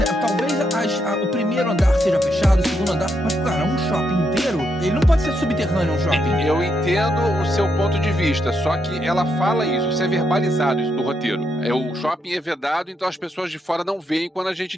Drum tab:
HH |x-x-x-x---------|x-x-x-x-x-x-x-x-|----------------|----------------|
SD |---r------------|--------o-------|--------o-------|----------------|
BD |----------------|o-----o---------|--------------o-|----------------|

HH |----------------|----------------|----------------|
SD |----------------|----------------|----------------|
BD |----------------|----------------|----------------|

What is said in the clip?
Talvez as- a- o primeiro andar seja fechado, o segundo andar. Mas, cara, um shopping inteiro, ele não pode ser subterrâneo um shopping. Eu entendo o seu ponto de vista, só que ela fala isso, isso é verbalizado isso do roteiro. É o shopping é vedado, então as pessoas de fora não veem quando a gente